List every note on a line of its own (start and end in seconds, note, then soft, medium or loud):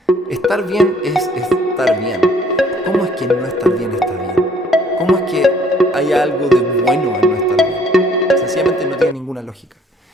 0.09 0.31 F#4 medium
0.44 0.66 B4 medium
0.80 1.02 F#4 medium
1.16 1.38 F#5 medium
1.51 1.73 F#4 medium
1.87 2.20 E5 medium
2.23 2.45 F#4 medium
2.59 2.91 C#5 medium
2.95 3.16 F#4 medium
3.30 3.52 B4 medium
3.66 3.88 F#4 medium
4.02 4.24 F#5 medium
4.38 4.59 F#4 medium
4.73 5.06 E5 medium
5.09 5.31 F#4 medium
5.44 5.77 C#5 medium
5.80 6.02 F#4 medium
6.16 6.38 B4 medium
6.52 6.73 F#4 medium
6.87 7.09 F#5 medium
7.23 7.45 F#4 medium
7.59 7.92 E5 medium
7.94 8.16 F#4 medium
8.30 8.63 C#5 medium
8.66 8.88 F#4 medium
9.01 9.11 B4 medium